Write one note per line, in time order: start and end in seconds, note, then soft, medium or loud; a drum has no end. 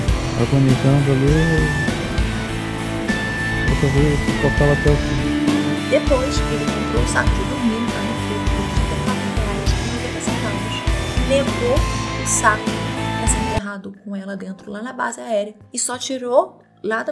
0.08 0.55 E1 medium
0.08 0.36 E2 loud
0.08 0.37 B2 loud
0.08 0.38 E3 loud
0.08 0.38 G3 loud
0.08 2.17 E4 medium
0.08 0.39 E4 loud
0.08 2.17 G4 medium
0.08 0.39 G4 loud
0.08 2.16 B4 medium
0.08 kick loud
0.08 crash loud
0.38 0.67 E2 medium
0.38 0.67 B2 medium
0.38 0.69 E3 medium
0.38 0.68 G3 medium
0.38 0.69 E4 medium
0.38 0.69 G4 medium
0.38 open hi-hat medium
0.68 1.15 A1 medium
0.68 0.97 E2 medium
0.68 0.97 B2 medium
0.68 0.98 E3 medium
0.68 0.98 G3 medium
0.68 0.99 E4 medium
0.68 0.98 G4 medium
0.68 1.30 G5 medium
0.68 snare loud
0.68 open hi-hat medium
0.98 1.26 E2 medium
0.98 1.26 B2 medium
0.98 1.28 E3 medium
0.98 1.27 G3 medium
0.98 1.28 E4 loud
0.98 1.28 G4 loud
0.98 open hi-hat medium
1.27 1.52 E1 loud
1.27 1.56 E2 loud
1.27 1.57 B2 loud
1.27 1.58 E3 loud
1.27 1.57 G3 medium
1.27 1.59 E4 loud
1.27 1.59 G4 medium
1.27 1.89 A5 loud
1.27 kick medium
1.27 open hi-hat loud
1.44 snare soft
1.57 1.86 E2 medium
1.57 1.81 E2 loud
1.57 1.87 B2 medium
1.57 1.88 E3 medium
1.57 1.87 G3 loud
1.57 1.89 E4 medium
1.57 1.88 G4 loud
1.57 kick medium
1.57 open hi-hat medium
1.87 2.12 G1 loud
1.87 2.16 E2 loud
1.87 2.16 B2 medium
1.87 2.17 E3 loud
1.87 2.17 G3 loud
1.87 2.18 E4 medium
1.87 2.17 G4 medium
1.87 2.30 G5 medium
1.87 snare loud
1.87 open hi-hat medium
2.17 2.42 A1 loud
2.17 2.46 A2 loud
2.17 2.47 E3 medium
2.17 2.48 A3 loud
2.17 2.47 C4 loud
2.17 2.48 E4 loud
2.17 4.86 E4 medium
2.17 2.48 A4 medium
2.17 4.86 A4 medium
2.17 4.86 C5 medium
2.17 kick loud
2.17 snare soft
2.17 open hi-hat medium
2.30 2.45 F#5 medium
2.47 2.95 A1 loud
2.47 2.76 A2 loud
2.47 2.77 E3 loud
2.47 2.78 A3 loud
2.47 2.77 C4 loud
2.47 2.78 E4 loud
2.47 2.79 A4 loud
2.47 open hi-hat medium
2.77 3.05 A2 medium
2.77 3.07 E3 medium
2.77 3.07 A3 loud
2.77 3.06 C4 medium
2.77 3.07 E4 medium
2.77 3.08 A4 medium
2.77 open hi-hat medium
3.06 3.32 A1 medium
3.06 3.36 A2 medium
3.06 3.37 E3 medium
3.06 3.37 A3 loud
3.06 3.37 C4 medium
3.06 3.38 E4 medium
3.06 3.38 A4 loud
3.06 3.70 A5 loud
3.06 snare loud
3.06 open hi-hat medium
3.37 3.62 A1 medium
3.37 3.65 A2 medium
3.37 3.66 E3 medium
3.37 3.67 A3 medium
3.37 3.67 C4 medium
3.37 3.67 E4 loud
3.37 3.67 A4 medium
3.37 open hi-hat medium
3.67 3.91 E2 medium
3.67 3.96 A2 medium
3.67 3.97 E3 medium
3.67 3.96 A3 loud
3.67 3.97 C4 medium
3.67 3.98 E4 medium
3.67 3.98 A4 medium
3.67 4.30 B5 loud
3.67 kick medium
3.67 open hi-hat medium
3.98 4.21 E2 medium
3.98 4.27 A2 medium
3.98 4.27 E3 medium
3.98 4.27 A3 loud
3.98 4.27 C4 medium
3.98 4.28 E4 loud
3.98 4.28 A4 medium
3.98 kick medium
3.98 open hi-hat medium
4.27 4.56 A2 loud
4.27 4.51 A2 loud
4.27 4.57 E3 loud
4.27 4.56 A3 medium
4.27 4.57 C4 loud
4.27 4.58 E4 loud
4.27 4.58 A4 loud
4.27 4.85 A5 medium
4.27 snare loud
4.27 open hi-hat medium
4.57 4.81 E2 loud
4.57 4.86 A2 medium
4.57 4.86 E3 medium
4.57 4.86 A3 loud
4.57 4.86 C4 medium
4.57 4.87 E4 medium
4.57 4.87 A4 medium
4.57 kick medium
4.57 snare soft
4.57 open hi-hat medium
4.87 5.34 D2 medium
4.87 5.17 D3 loud
4.87 5.17 A3 loud
4.87 5.17 D4 loud
4.87 7.25 E4 medium
4.87 5.18 E4 loud
4.87 7.25 A4 medium
4.87 5.18 A4 loud
4.87 7.26 D5 medium
4.87 kick loud
4.87 crash loud
5.18 5.46 D3 medium
5.18 5.46 A3 medium
5.18 5.47 D4 loud
5.18 5.47 E4 medium
5.18 5.47 A4 loud
5.18 open hi-hat medium
5.47 5.94 G2 medium
5.47 5.75 D3 medium
5.47 5.76 A3 medium
5.47 5.77 D4 loud
5.47 5.76 E4 medium
5.47 5.77 A4 loud
5.47 6.04 D5 loud
5.47 snare loud
5.47 open hi-hat medium
5.77 6.05 D3 medium
5.77 6.06 A3 loud
5.77 6.06 D4 loud
5.77 6.07 E4 loud
5.77 6.07 A4 loud
5.77 open hi-hat medium
6.06 6.30 D2 medium
6.06 6.36 D3 medium
6.06 6.37 A3 loud
6.06 6.37 D4 loud
6.06 6.37 E4 medium
6.06 6.37 A4 medium
6.06 6.53 E5 loud
6.06 kick medium
6.06 open hi-hat medium
6.37 6.61 D3 medium
6.37 6.66 D3 medium
6.37 6.66 A3 medium
6.37 6.67 D4 loud
6.37 6.67 E4 loud
6.37 6.68 A4 loud
6.37 kick medium
6.37 open hi-hat medium
6.54 7.00 E5 loud
6.67 6.91 D2 medium
6.67 6.96 D3 loud
6.67 6.96 A3 loud
6.67 6.97 D4 medium
6.67 6.97 E4 medium
6.67 6.97 A4 loud
6.67 snare loud
6.67 open hi-hat medium
6.97 7.21 F#1 medium
6.97 7.26 D3 medium
6.97 7.26 A3 loud
6.97 7.26 D4 medium
6.97 7.26 E4 medium
6.97 7.26 A4 medium
6.97 9.04 B4 medium
6.97 kick medium
6.97 snare soft
6.97 open hi-hat medium
7.26 7.74 G1 medium
7.26 7.55 G2 loud
7.26 7.55 D3 medium
7.26 7.56 G3 loud
7.26 7.56 B3 loud
7.26 7.56 D4 loud
7.26 9.65 G4 medium
7.26 7.57 G4 loud
7.26 9.65 B4 medium
7.26 9.65 D5 medium
7.26 kick loud
7.26 open hi-hat medium
7.56 7.85 G2 medium
7.56 7.85 D3 medium
7.56 7.86 G3 medium
7.56 7.86 B3 medium
7.56 7.87 D4 medium
7.56 7.87 G4 medium
7.56 open hi-hat medium
7.86 8.11 G1 medium
7.86 8.15 G2 loud
7.86 8.16 D3 medium
7.86 8.16 G3 medium
7.86 8.17 B3 medium
7.86 8.17 D4 loud
7.86 8.17 G4 loud
7.86 snare loud
7.86 open hi-hat medium
8.16 8.41 G1 medium
8.16 8.45 G2 medium
8.16 8.46 D3 medium
8.16 8.46 G3 medium
8.16 8.46 B3 medium
8.16 8.46 D4 medium
8.16 8.47 G4 medium
8.16 open hi-hat medium
8.46 8.70 D2 medium
8.46 8.75 G2 loud
8.46 8.75 D3 medium
8.46 8.76 G3 medium
8.46 8.76 B3 loud
8.46 8.77 D4 medium
8.46 8.77 G4 loud
8.46 kick medium
8.46 open hi-hat medium
8.76 9.00 D2 medium
8.76 9.05 G2 medium
8.76 9.05 D3 medium
8.76 9.06 G3 medium
8.76 9.06 B3 loud
8.76 9.07 D4 medium
8.76 9.08 G4 medium
8.76 kick medium
8.76 open hi-hat medium
9.06 9.35 G2 medium
9.06 9.31 G2 loud
9.06 9.36 D3 loud
9.06 9.36 G3 loud
9.06 9.36 B3 medium
9.06 9.37 D4 loud
9.06 9.37 G4 loud
9.06 snare loud
9.06 open hi-hat medium
9.36 9.60 G1 loud
9.36 9.65 G2 medium
9.36 9.65 D3 medium
9.36 9.65 G3 loud
9.36 9.66 B3 medium
9.36 9.66 D4 loud
9.36 9.66 G4 medium
9.36 kick medium
9.36 open hi-hat medium
9.66 10.14 E1 loud
9.66 9.96 E2 loud
9.66 9.97 B2 loud
9.66 9.98 E3 loud
9.66 9.98 G3 loud
9.66 9.98 B3 loud
9.66 11.75 E4 medium
9.66 9.99 E4 loud
9.66 11.75 G4 medium
9.66 11.75 B5 medium
9.66 kick loud
9.66 crash loud
9.97 10.26 E2 medium
9.97 10.27 B2 medium
9.97 10.28 E3 medium
9.97 10.27 G3 medium
9.97 10.28 B3 medium
9.97 10.29 E4 medium
9.97 open hi-hat medium
10.27 10.74 A1 loud
10.27 10.56 E2 medium
10.27 10.57 B2 medium
10.27 10.58 E3 medium
10.27 10.58 G3 medium
10.27 10.58 B3 medium
10.27 10.59 E4 medium
10.27 10.90 B4 loud
10.27 snare loud
10.27 open hi-hat medium
10.57 10.86 E2 medium
10.57 10.86 B2 medium
10.57 10.88 E3 medium
10.57 10.87 G3 medium
10.57 10.87 B3 medium
10.57 10.89 E4 medium
10.57 open hi-hat medium
10.87 11.11 E1 loud
10.87 11.16 E2 medium
10.87 11.16 B2 medium
10.87 11.18 E3 medium
10.87 11.17 G3 medium
10.87 11.18 B3 loud
10.87 11.19 E4 loud
10.87 11.43 D5 loud
10.87 kick medium
10.87 open hi-hat loud
11.17 11.40 E2 medium
11.17 11.45 E2 medium
11.17 11.46 B2 medium
11.17 11.47 E3 medium
11.17 11.47 G3 loud
11.17 11.47 B3 medium
11.17 11.48 E4 loud
11.17 kick medium
11.17 open hi-hat medium
11.47 11.71 G#1 loud
11.47 11.75 E2 medium
11.47 11.75 B2 loud
11.47 11.77 E3 loud
11.47 11.76 G3 loud
11.47 11.76 B3 loud
11.47 11.78 E4 loud
11.47 12.06 C5 loud
11.47 snare loud
11.47 open hi-hat medium
11.76 12.00 A1 medium
11.76 12.06 A2 medium
11.76 12.07 E3 loud
11.76 12.08 A3 loud
11.76 13.58 C4 medium
11.76 12.07 C4 loud
11.76 13.58 E4 medium
11.76 12.09 E4 loud
11.76 13.58 A4 medium
11.76 kick loud
11.76 crash loud
12.07 12.54 A1 medium
12.07 12.35 A2 medium
12.07 12.37 E3 loud
12.07 12.38 A3 loud
12.07 12.37 C4 loud
12.07 12.38 E4 loud
12.07 12.36 C5 loud
12.36 12.66 A2 medium
12.36 12.67 E3 medium
12.36 12.68 A3 medium
12.36 12.68 C4 medium
12.36 12.68 E4 loud
12.36 12.97 B4 medium
12.36 open hi-hat medium
12.66 12.91 A1 loud
12.66 12.96 A2 medium
12.66 12.97 E3 loud
12.66 12.98 A3 medium
12.66 12.97 C4 loud
12.66 12.98 E4 loud
12.66 snare loud
12.66 open hi-hat medium
12.96 13.21 A1 medium
12.96 13.27 A2 medium
12.96 13.27 E3 medium
12.96 13.28 A3 medium
12.96 13.28 C4 medium
12.96 13.28 E4 medium
12.96 13.58 A4 medium
12.96 open hi-hat medium
13.27 13.50 E2 medium
13.27 13.55 A2 medium
13.27 13.57 E3 medium
13.27 13.57 A3 loud
13.27 13.57 C4 medium
13.27 13.58 E4 loud
13.27 kick medium
13.27 open hi-hat medium